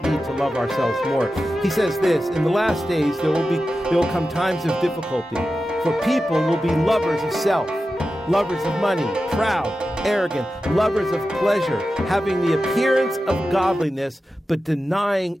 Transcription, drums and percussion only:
0.04 frame drum medium
0.54 frame drum soft
0.71 frame drum medium
1.03 frame drum soft
1.36 frame drum medium
1.86 frame drum soft
2.02 frame drum medium
2.68 frame drum medium
3.18 frame drum soft
3.35 frame drum soft
3.68 frame drum soft
4.02 frame drum medium
4.53 frame drum soft
4.70 frame drum medium
4.87 frame drum soft
5.37 frame drum medium
5.85 frame drum soft
6.01 frame drum soft
6.34 frame drum soft
6.68 frame drum medium
7.34 frame drum medium
8.00 frame drum medium
8.50 frame drum soft
8.68 frame drum medium
9.00 frame drum soft
9.32 frame drum medium
9.83 frame drum soft
9.99 frame drum medium
10.66 frame drum medium
11.15 frame drum soft
11.31 frame drum medium
11.66 frame drum soft
11.98 frame drum medium
12.48 frame drum soft
12.64 frame drum medium
13.30 frame drum medium

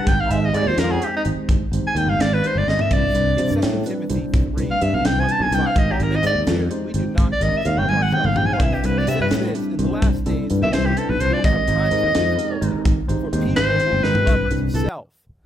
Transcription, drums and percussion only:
0.07 kick loud
0.07 closed hi-hat medium
0.31 closed hi-hat medium
0.54 closed hi-hat medium
0.78 snare loud
0.78 closed hi-hat medium
1.02 closed hi-hat medium
1.25 closed hi-hat medium
1.49 kick loud
1.49 closed hi-hat medium
1.73 closed hi-hat medium
1.96 closed hi-hat medium
2.20 snare loud
2.20 closed hi-hat medium
2.44 closed hi-hat medium
2.68 snare medium
2.79 floor tom medium
2.91 kick loud
2.91 closed hi-hat medium
3.15 closed hi-hat medium
3.38 closed hi-hat medium
3.62 snare loud
3.62 closed hi-hat medium
3.86 closed hi-hat medium
4.10 closed hi-hat medium
4.34 kick loud
4.34 closed hi-hat medium
4.58 closed hi-hat medium
4.81 closed hi-hat medium
5.05 snare loud
5.05 closed hi-hat medium
5.29 closed hi-hat medium
5.52 closed hi-hat medium
5.76 kick loud
5.76 closed hi-hat medium
6.00 closed hi-hat medium
6.23 closed hi-hat medium
6.47 snare loud
6.47 closed hi-hat medium
6.71 closed hi-hat soft
6.94 closed hi-hat medium
7.18 kick loud
7.18 closed hi-hat medium
7.41 closed hi-hat medium
7.65 closed hi-hat medium
7.89 high tom medium
8.12 mid tom medium
8.24 mid tom medium
8.36 floor tom medium
8.60 kick loud
8.60 closed hi-hat medium
8.84 closed hi-hat medium
9.07 closed hi-hat medium
9.31 snare loud
9.31 closed hi-hat medium
9.55 closed hi-hat medium
9.79 closed hi-hat medium
10.02 kick loud
10.02 closed hi-hat medium
10.26 closed hi-hat medium
10.50 closed hi-hat medium
10.73 snare loud
10.73 closed hi-hat medium
10.97 closed hi-hat medium
11.20 closed hi-hat medium
11.44 kick loud
11.44 closed hi-hat medium
11.68 closed hi-hat medium
11.91 closed hi-hat medium
12.15 snare loud
12.15 closed hi-hat medium
12.39 closed hi-hat medium
12.62 closed hi-hat medium
12.85 kick loud
12.85 closed hi-hat medium
13.09 closed hi-hat medium
13.33 closed hi-hat medium
13.56 snare loud
13.56 closed hi-hat medium
13.80 closed hi-hat medium
14.04 snare medium
14.15 floor tom loud
14.27 kick loud
14.27 closed hi-hat medium
14.51 closed hi-hat medium
14.75 closed hi-hat medium

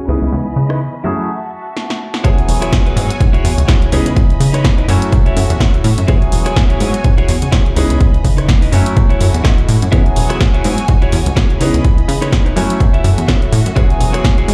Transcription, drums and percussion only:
0.70 cross-stick medium
1.77 snare medium
1.90 snare medium
2.14 snare medium
2.25 kick loud
2.25 closed hi-hat medium
2.38 closed hi-hat soft
2.49 open hi-hat loud
2.62 cross-stick medium
2.62 closed hi-hat medium
2.73 kick loud
2.73 snare loud
2.73 closed hi-hat medium
2.86 closed hi-hat soft
2.97 open hi-hat loud
3.10 closed hi-hat medium
3.21 kick loud
3.21 closed hi-hat medium
3.34 closed hi-hat soft
3.45 open hi-hat loud
3.58 closed hi-hat medium
3.69 kick loud
3.69 snare loud
3.69 closed hi-hat medium
3.82 closed hi-hat soft
3.92 open hi-hat loud
4.06 closed hi-hat medium
4.16 kick loud
4.16 closed hi-hat medium
4.30 closed hi-hat soft
4.41 open hi-hat loud
4.54 cross-stick medium
4.54 closed hi-hat medium
4.64 kick loud
4.64 snare loud
4.64 closed hi-hat medium
4.78 closed hi-hat soft
4.89 open hi-hat loud
5.02 closed hi-hat medium
5.12 kick loud
5.12 closed hi-hat medium
5.26 closed hi-hat soft
5.37 open hi-hat loud
5.50 closed hi-hat medium
5.60 kick loud
5.60 snare loud
5.60 closed hi-hat medium
5.74 closed hi-hat soft
5.84 open hi-hat loud
5.98 closed hi-hat medium
6.08 kick loud
6.08 closed hi-hat medium
6.22 closed hi-hat soft
6.32 open hi-hat loud
6.46 cross-stick medium
6.46 closed hi-hat medium
6.56 kick loud
6.56 snare loud
6.56 closed hi-hat soft
6.70 closed hi-hat soft
6.80 open hi-hat loud
6.94 closed hi-hat medium
7.04 kick loud
7.04 closed hi-hat medium
7.18 closed hi-hat soft
7.29 open hi-hat loud
7.42 closed hi-hat medium
7.52 kick loud
7.52 snare loud
7.52 closed hi-hat medium
7.66 closed hi-hat soft
7.76 open hi-hat loud
7.90 closed hi-hat medium
8.01 kick loud
8.01 closed hi-hat medium
8.14 closed hi-hat soft
8.25 kick medium
8.25 open hi-hat loud
8.38 cross-stick medium
8.38 closed hi-hat soft
8.49 kick loud
8.49 snare loud
8.49 closed hi-hat soft
8.62 open hi-hat medium
8.73 open hi-hat loud
8.86 closed hi-hat soft
8.97 kick loud
8.97 closed hi-hat medium
9.10 closed hi-hat soft
9.21 open hi-hat loud
9.34 closed hi-hat soft
9.45 kick loud
9.45 cross-stick medium
9.45 snare loud
9.45 closed hi-hat soft
9.58 closed hi-hat soft
9.69 open hi-hat loud
9.82 closed hi-hat medium
9.93 kick loud
9.93 closed hi-hat medium
10.06 closed hi-hat soft
10.16 open hi-hat loud
10.30 cross-stick medium
10.30 closed hi-hat medium
10.41 kick loud
10.41 snare loud
10.41 closed hi-hat soft
10.54 closed hi-hat soft
10.64 open hi-hat loud
10.78 closed hi-hat medium
10.88 kick loud
10.88 closed hi-hat medium
11.02 closed hi-hat soft
11.12 open hi-hat loud
11.26 closed hi-hat medium
11.37 kick loud
11.37 snare loud
11.37 closed hi-hat medium
11.50 closed hi-hat soft
11.61 open hi-hat loud
11.74 closed hi-hat medium
11.85 kick loud
11.85 closed hi-hat medium
11.98 closed hi-hat soft
12.09 open hi-hat loud
12.22 cross-stick medium
12.22 closed hi-hat medium
12.32 kick loud
12.32 snare loud
12.32 closed hi-hat medium
12.46 closed hi-hat soft
12.57 open hi-hat loud
12.70 closed hi-hat medium
12.80 kick loud
12.80 closed hi-hat medium
12.94 closed hi-hat soft
13.04 open hi-hat loud
13.18 closed hi-hat medium
13.28 kick loud
13.28 snare loud
13.28 closed hi-hat medium
13.42 closed hi-hat soft
13.53 open hi-hat loud
13.66 closed hi-hat medium
13.76 kick loud
13.76 closed hi-hat medium
13.90 closed hi-hat soft
14.01 open hi-hat loud
14.14 cross-stick medium
14.14 closed hi-hat medium
14.24 kick loud
14.24 snare loud
14.24 closed hi-hat medium
14.38 closed hi-hat soft
14.48 open hi-hat loud

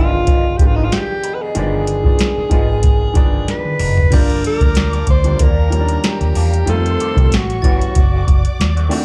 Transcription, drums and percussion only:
0.27 kick medium
0.27 closed hi-hat medium
0.59 kick medium
0.59 closed hi-hat medium
0.92 snare medium
0.92 closed hi-hat medium
1.24 closed hi-hat medium
1.55 closed hi-hat medium
1.87 closed hi-hat medium
2.04 kick medium
2.19 snare loud
2.19 closed hi-hat medium
2.51 kick medium
2.51 closed hi-hat medium
2.83 kick medium
2.83 closed hi-hat medium
3.15 kick medium
3.15 closed hi-hat medium
3.48 snare soft
3.48 closed hi-hat medium
3.65 high tom medium
3.79 mid tom medium
3.79 open hi-hat medium
3.97 floor tom medium
4.12 kick loud
4.12 closed hi-hat medium
4.12 crash medium
4.30 closed hi-hat soft
4.44 closed hi-hat medium
4.61 kick medium
4.61 closed hi-hat soft
4.75 snare loud
4.75 closed hi-hat medium
4.93 closed hi-hat soft
5.07 kick medium
5.07 closed hi-hat medium
5.24 closed hi-hat soft
5.39 kick medium
5.39 closed hi-hat medium
5.72 closed hi-hat medium
5.88 closed hi-hat soft
6.04 snare loud
6.04 closed hi-hat medium
6.21 closed hi-hat soft
6.35 open hi-hat medium
6.54 closed hi-hat soft
6.67 closed hi-hat medium
6.86 closed hi-hat soft
7.00 closed hi-hat medium
7.17 kick medium
7.17 closed hi-hat soft
7.32 snare loud
7.32 closed hi-hat medium
7.50 closed hi-hat soft
7.63 kick medium
7.63 closed hi-hat medium
7.81 closed hi-hat soft
7.95 kick medium
7.95 closed hi-hat medium
8.28 kick medium
8.28 closed hi-hat medium
8.45 closed hi-hat medium
8.61 snare loud
8.61 closed hi-hat medium
8.77 closed hi-hat soft
8.91 open hi-hat medium

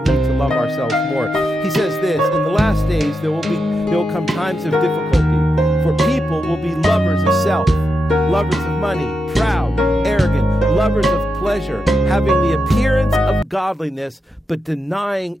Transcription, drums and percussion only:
0.06 kick medium
0.06 ride soft
0.90 ride soft
1.75 cross-stick medium
1.75 ride medium
2.58 kick medium
2.58 ride soft
3.01 ride soft
3.43 ride soft
4.28 cross-stick medium
4.28 ride soft
5.13 kick medium
5.13 closed hi-hat soft
5.99 cross-stick medium
5.99 closed hi-hat soft
6.83 cross-stick medium
6.83 closed hi-hat soft
7.67 kick medium
7.67 closed hi-hat soft
8.51 cross-stick medium
8.51 closed hi-hat soft
9.35 cross-stick medium
9.35 closed hi-hat soft
10.19 kick medium
10.19 closed hi-hat soft
11.03 cross-stick medium
11.03 closed hi-hat soft
11.87 cross-stick medium
11.87 closed hi-hat soft
12.70 kick medium
12.70 closed hi-hat soft

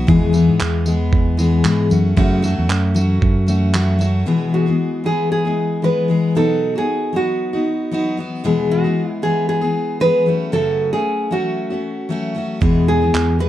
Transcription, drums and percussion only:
0.08 kick loud
0.34 tambourine medium
0.60 clap loud
0.86 tambourine medium
1.13 kick loud
1.39 tambourine medium
1.65 clap medium
1.91 tambourine medium
2.17 kick loud
2.44 tambourine medium
2.70 clap loud
2.96 tambourine medium
3.22 kick loud
3.48 tambourine medium
3.74 clap loud
4.01 tambourine medium
12.62 kick loud
13.15 clap loud

